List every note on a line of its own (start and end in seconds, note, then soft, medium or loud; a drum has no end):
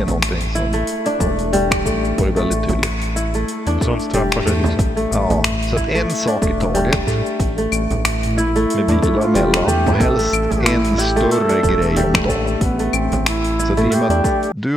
0.00 1.26 G3 medium
0.00 0.73 A3 medium
0.00 0.13 D4 medium
0.08 0.84 A1 medium
0.08 open hi-hat soft
0.08 frame drum medium
0.08 shaker soft
0.22 finger snap medium
0.22 open hi-hat medium
0.22 shaker soft
0.41 open hi-hat soft
0.41 shaker soft
0.55 2.12 E4 medium
0.55 shaker medium
0.73 1.20 A3 medium
0.73 open hi-hat soft
0.73 shaker soft
0.87 open hi-hat medium
0.87 shaker soft
1.06 2.74 D4 medium
1.06 open hi-hat soft
1.06 shaker soft
1.20 1.87 E1 medium
1.20 1.85 A3 medium
1.20 kick loud
1.20 shaker medium
1.39 open hi-hat soft
1.39 shaker soft
1.53 3.87 G3 medium
1.53 open hi-hat medium
1.53 frame drum medium
1.53 shaker soft
1.71 finger snap medium
1.71 kick loud
1.71 open hi-hat soft
1.71 shaker soft
1.85 2.13 A1 loud
1.85 2.37 A3 medium
1.85 kick medium
1.85 shaker medium
2.05 shaker soft
2.18 2.46 A1 medium
2.18 kick loud
2.18 open hi-hat medium
2.18 shaker soft
2.36 3.34 A3 medium
2.36 open hi-hat soft
2.36 shaker soft
2.51 2.66 A1 medium
2.51 shaker medium
2.69 3.45 A1 medium
2.69 open hi-hat soft
2.69 frame drum medium
2.69 shaker soft
2.83 finger snap medium
2.83 open hi-hat medium
2.83 shaker soft
3.02 open hi-hat soft
3.02 shaker soft
3.16 4.73 E4 medium
3.16 shaker medium
3.34 3.81 A3 medium
3.34 open hi-hat soft
3.34 shaker soft
3.48 open hi-hat medium
3.48 shaker soft
3.67 3.79 E2 medium
3.67 5.35 D4 medium
3.67 open hi-hat soft
3.67 shaker soft
3.81 4.45 A3 medium
3.81 kick loud
3.81 shaker medium
3.99 open hi-hat soft
3.99 shaker soft
4.14 4.41 E1 loud
4.14 6.48 G3 medium
4.14 open hi-hat medium
4.14 shaker soft
4.32 finger snap medium
4.32 open hi-hat soft
4.32 shaker soft
4.46 4.74 E2 loud
4.46 4.96 A3 medium
4.46 shaker medium
4.64 frame drum medium
4.64 shaker soft
4.79 5.07 A1 medium
4.79 kick loud
4.79 open hi-hat medium
4.79 shaker soft
4.97 5.94 A3 medium
4.97 open hi-hat soft
4.97 shaker soft
5.11 5.27 A1 medium
5.11 shaker medium
5.30 6.05 A1 medium
5.30 open hi-hat soft
5.30 frame drum medium
5.30 shaker soft
5.44 finger snap medium
5.44 open hi-hat medium
5.44 shaker soft
5.63 open hi-hat soft
5.63 shaker soft
5.76 7.33 E4 medium
5.76 kick medium
5.76 shaker medium
5.95 6.41 A3 medium
5.95 open hi-hat soft
5.95 shaker soft
6.10 open hi-hat medium
6.10 shaker soft
6.27 7.95 D4 medium
6.27 open hi-hat soft
6.27 shaker soft
6.42 7.03 E1 medium
6.42 7.07 A3 medium
6.42 kick loud
6.42 shaker medium
6.60 open hi-hat soft
6.60 shaker soft
6.74 9.08 G3 medium
6.74 open hi-hat medium
6.74 frame drum medium
6.74 shaker soft
6.93 finger snap medium
6.93 kick loud
6.93 open hi-hat soft
6.93 shaker soft
7.07 7.22 A2 medium
7.07 7.58 A3 medium
7.07 kick medium
7.07 shaker medium
7.26 shaker soft
7.40 7.67 A1 medium
7.40 kick loud
7.40 open hi-hat medium
7.40 shaker soft
7.58 8.55 A3 medium
7.58 open hi-hat soft
7.58 shaker soft
7.72 7.87 A1 medium
7.72 claves medium
7.72 shaker medium
7.90 8.66 A1 medium
7.90 open hi-hat soft
7.90 frame drum medium
7.90 shaker soft
8.05 finger snap medium
8.05 open hi-hat medium
8.05 shaker soft
8.23 open hi-hat soft
8.23 shaker soft
8.38 9.94 E4 medium
8.38 9.17 E4 loud
8.38 shaker medium
8.56 9.03 A3 medium
8.56 open hi-hat soft
8.56 shaker soft
8.70 open hi-hat medium
8.70 shaker soft
8.88 9.00 E2 medium
8.88 10.56 D4 medium
8.88 open hi-hat soft
8.88 shaker soft
9.02 9.67 A3 medium
9.02 kick loud
9.02 shaker medium
9.21 9.69 F4 loud
9.21 open hi-hat soft
9.21 shaker soft
9.35 9.63 E1 medium
9.35 11.69 G3 medium
9.35 open hi-hat medium
9.35 shaker soft
9.54 finger snap medium
9.54 open hi-hat soft
9.54 shaker soft
9.67 9.96 E2 loud
9.67 10.19 A3 medium
9.67 9.95 G4 loud
9.67 shaker medium
9.86 frame drum medium
9.86 shaker soft
9.94 10.02 B4 medium
10.00 10.28 A1 medium
10.00 10.54 A4 loud
10.00 kick loud
10.00 open hi-hat medium
10.00 shaker soft
10.19 11.16 A3 medium
10.19 open hi-hat soft
10.19 shaker soft
10.33 10.48 A1 medium
10.33 claves medium
10.33 shaker medium
10.51 11.27 A1 medium
10.51 11.01 E4 loud
10.51 open hi-hat soft
10.51 frame drum medium
10.51 shaker soft
10.66 finger snap medium
10.66 open hi-hat medium
10.66 shaker soft
10.85 open hi-hat soft
10.85 shaker soft
10.98 12.55 E4 medium
10.98 11.31 G4 medium
10.98 shaker medium
11.16 11.63 A3 medium
11.16 open hi-hat soft
11.16 shaker soft
11.31 11.98 A4 loud
11.31 open hi-hat medium
11.31 shaker soft
11.49 13.17 D4 medium
11.49 open hi-hat soft
11.49 shaker soft
11.63 12.30 E1 medium
11.63 12.29 A3 medium
11.63 kick medium
11.63 shaker medium
11.82 open hi-hat soft
11.82 shaker soft
11.96 14.31 G3 medium
11.96 12.35 A3 medium
11.96 open hi-hat medium
11.96 frame drum medium
11.96 shaker soft
12.14 finger snap medium
12.14 kick loud
12.14 open hi-hat soft
12.14 claves medium
12.14 shaker soft
12.28 12.56 A1 medium
12.28 12.79 A3 medium
12.28 kick medium
12.28 shaker medium
12.47 shaker soft
12.61 12.89 A1 medium
12.61 12.96 B3 medium
12.61 kick loud
12.61 open hi-hat medium
12.61 shaker soft
12.79 13.77 A3 medium
12.79 open hi-hat soft
12.79 shaker soft
12.93 13.09 A1 medium
12.93 13.27 C4 medium
12.93 claves medium
12.93 shaker medium
13.11 13.88 A1 medium
13.11 open hi-hat soft
13.11 frame drum medium
13.11 shaker soft
13.26 13.95 E4 loud
13.26 finger snap medium
13.26 open hi-hat medium
13.26 shaker soft
13.45 open hi-hat soft
13.45 shaker soft
13.59 14.52 E4 medium
13.59 shaker medium
13.77 14.24 A3 medium
13.77 open hi-hat soft
13.77 shaker soft
13.92 14.52 G4 loud
13.92 open hi-hat medium
13.92 shaker soft
14.09 14.22 E2 medium
14.09 14.52 D4 medium
14.09 open hi-hat soft
14.09 shaker soft
14.24 14.52 A3 medium
14.24 kick medium
14.24 shaker medium
14.43 open hi-hat soft
14.43 shaker soft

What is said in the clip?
är någonting som har varit väldigt tydligt. Sånt straffar sig liksom. Ja, så att en sak i taget Mm. med vila emellan och helst en större grej om dagen. Så att i och med att du